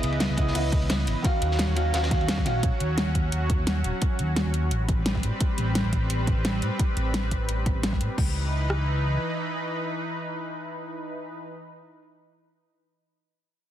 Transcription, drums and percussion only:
0.03 closed hi-hat, ride
0.12 ride
0.20 snare, closed hi-hat, ride
0.37 kick, closed hi-hat, ride
0.48 snare
0.55 closed hi-hat, open hi-hat
0.72 kick, closed hi-hat, ride
0.82 ride
0.89 snare, closed hi-hat, ride
1.00 ride
1.07 closed hi-hat, ride
1.24 kick, closed hi-hat, ride
1.42 closed hi-hat, ride
1.51 snare
1.59 snare, closed hi-hat, ride
1.76 closed hi-hat, ride
1.94 snare, closed hi-hat, ride
2.03 snare, ride
2.11 kick, closed hi-hat, ride
2.21 ride
2.28 snare, closed hi-hat, ride
2.38 kick, snare
2.46 closed hi-hat, ride
2.63 kick, closed hi-hat
2.80 closed hi-hat
2.98 snare, closed hi-hat
3.15 kick, closed hi-hat
3.32 closed hi-hat
3.50 kick, closed hi-hat
3.67 snare, closed hi-hat
3.84 closed hi-hat
4.02 kick, closed hi-hat
4.19 closed hi-hat
4.36 snare, closed hi-hat
4.54 closed hi-hat
4.71 closed hi-hat
4.89 kick, closed hi-hat
5.06 snare, closed hi-hat
5.15 kick, snare
5.23 closed hi-hat
5.41 kick, closed hi-hat
5.58 closed hi-hat
5.75 snare, closed hi-hat
5.93 kick, closed hi-hat
6.10 closed hi-hat
6.27 kick, closed hi-hat
6.45 snare, closed hi-hat
6.62 closed hi-hat
6.79 kick, closed hi-hat
6.97 closed hi-hat
7.14 snare, closed hi-hat
7.31 kick, closed hi-hat
7.49 closed hi-hat
7.66 kick, closed hi-hat
7.83 snare, closed hi-hat
7.93 kick, snare
8.01 closed hi-hat
8.18 kick, crash
8.70 cross-stick

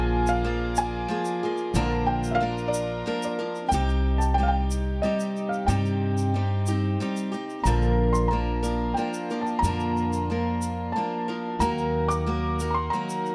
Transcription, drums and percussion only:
0.27 shaker
0.76 shaker
1.25 shaker
1.57 shaker
1.75 shaker
2.24 shaker
2.58 shaker
2.74 shaker
3.23 shaker
3.55 shaker
3.72 shaker
3.89 shaker
4.21 shaker
4.71 shaker
5.03 shaker
5.20 shaker
5.36 shaker
5.53 shaker
5.69 shaker
5.85 shaker
6.18 shaker
6.66 shaker
7.01 shaker
7.16 shaker
7.33 shaker
7.50 shaker
7.66 shaker
7.82 shaker
8.15 shaker
8.64 shaker
8.98 shaker
9.14 shaker
9.30 shaker
9.47 shaker
9.64 shaker
9.80 shaker
9.97 shaker
10.13 shaker
10.62 shaker
11.61 shaker
11.78 shaker
12.11 shaker
12.60 shaker
12.93 shaker
13.10 shaker
13.26 shaker

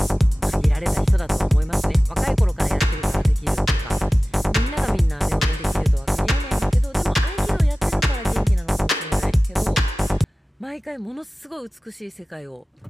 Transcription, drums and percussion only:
0.10 closed hi-hat
0.21 kick, closed hi-hat
0.32 closed hi-hat
0.42 open hi-hat
0.53 closed hi-hat
0.64 kick, closed hi-hat
0.75 closed hi-hat
0.86 open hi-hat
0.97 closed hi-hat
1.08 kick, closed hi-hat
1.18 closed hi-hat
1.29 open hi-hat
1.40 closed hi-hat
1.51 kick, closed hi-hat
1.62 closed hi-hat
1.73 open hi-hat
1.95 kick, closed hi-hat
2.05 closed hi-hat
2.16 open hi-hat
2.27 closed hi-hat
2.38 kick, closed hi-hat
2.49 closed hi-hat
2.60 open hi-hat
2.71 closed hi-hat
2.81 kick, clap, closed hi-hat
2.92 closed hi-hat
3.03 open hi-hat
3.14 closed hi-hat
3.25 kick, closed hi-hat
3.36 closed hi-hat
3.47 open hi-hat
3.58 closed hi-hat
3.68 kick, clap, closed hi-hat
3.79 closed hi-hat
3.90 open hi-hat
4.01 closed hi-hat
4.12 kick, closed hi-hat
4.23 closed hi-hat
4.34 open hi-hat
4.45 closed hi-hat
4.55 kick, clap, closed hi-hat
4.66 closed hi-hat
4.77 open hi-hat
4.88 closed hi-hat
4.99 kick, closed hi-hat
5.10 closed hi-hat
5.21 open hi-hat
5.32 closed hi-hat
5.42 kick, clap, closed hi-hat
5.53 closed hi-hat
5.64 open hi-hat
5.75 closed hi-hat
5.86 kick, closed hi-hat
5.97 closed hi-hat
6.08 open hi-hat
6.18 closed hi-hat
6.29 kick, clap, closed hi-hat
6.40 closed hi-hat
6.51 open hi-hat
6.62 closed hi-hat
6.73 kick, closed hi-hat
6.84 closed hi-hat
6.94 open hi-hat
7.05 closed hi-hat
7.16 kick, clap, closed hi-hat
7.27 closed hi-hat
7.38 open hi-hat
7.49 closed hi-hat
7.60 kick, closed hi-hat
7.71 closed hi-hat
7.81 open hi-hat
7.92 closed hi-hat
8.03 kick, clap, closed hi-hat
8.14 closed hi-hat
8.25 open hi-hat
8.36 closed hi-hat
8.47 kick, closed hi-hat
8.58 closed hi-hat
8.68 open hi-hat
8.79 closed hi-hat
8.90 clap, closed hi-hat
9.01 closed hi-hat
9.12 open hi-hat
9.23 closed hi-hat
9.34 kick, closed hi-hat
9.45 closed hi-hat
9.55 open hi-hat
9.77 kick, clap, closed hi-hat
9.88 closed hi-hat
9.99 open hi-hat
10.10 closed hi-hat
10.21 kick, closed hi-hat

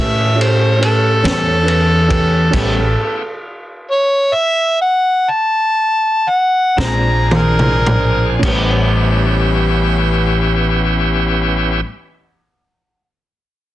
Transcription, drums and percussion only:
0.41 ride
0.82 ride
1.25 snare, ride
1.68 ride
2.10 kick, ride
2.53 kick, crash, ride
6.78 kick, snare
7.31 high tom
7.59 mid tom
7.87 mid tom
8.43 kick, crash

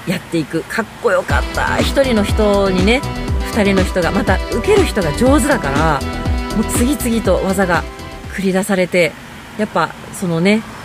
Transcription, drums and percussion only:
1.30 kick, closed hi-hat
1.42 closed hi-hat
1.55 closed hi-hat
1.67 closed hi-hat
1.79 kick, snare, closed hi-hat
1.92 closed hi-hat
2.04 closed hi-hat
2.17 closed hi-hat
2.29 kick, closed hi-hat
2.41 closed hi-hat
2.54 closed hi-hat
2.66 closed hi-hat
2.78 kick, snare, closed hi-hat
2.91 closed hi-hat
3.03 closed hi-hat
3.16 closed hi-hat
3.28 kick, closed hi-hat
3.40 closed hi-hat
3.53 closed hi-hat
3.65 closed hi-hat
3.78 kick, snare, closed hi-hat
3.90 closed hi-hat
4.02 closed hi-hat
4.15 closed hi-hat
4.27 kick, snare, closed hi-hat
4.40 closed hi-hat
4.52 closed hi-hat
4.64 closed hi-hat
4.77 kick, snare, closed hi-hat
4.89 closed hi-hat
5.02 closed hi-hat
5.14 closed hi-hat
5.26 kick, closed hi-hat
5.39 closed hi-hat
5.51 closed hi-hat
5.64 closed hi-hat
5.76 kick, snare, closed hi-hat
5.88 closed hi-hat
6.01 closed hi-hat
6.13 closed hi-hat
6.26 kick, closed hi-hat
6.38 closed hi-hat
6.50 closed hi-hat
6.63 closed hi-hat
6.75 kick, snare, closed hi-hat
6.88 closed hi-hat
7.00 closed hi-hat
7.12 closed hi-hat
7.25 kick, closed hi-hat
7.37 closed hi-hat
7.50 closed hi-hat
7.62 closed hi-hat
7.74 kick, snare, closed hi-hat
7.87 closed hi-hat
7.99 closed hi-hat
8.12 closed hi-hat
8.24 kick, snare, closed hi-hat
8.36 closed hi-hat
8.49 closed hi-hat
8.61 closed hi-hat
8.73 kick, snare, closed hi-hat
8.86 closed hi-hat
8.98 closed hi-hat
9.11 closed hi-hat

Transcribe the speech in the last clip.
うやっていく。かっこよかった。1人の人にね 2人の人がまた受ける人が上手だから もう次々と技が繰り出されてやっぱそのね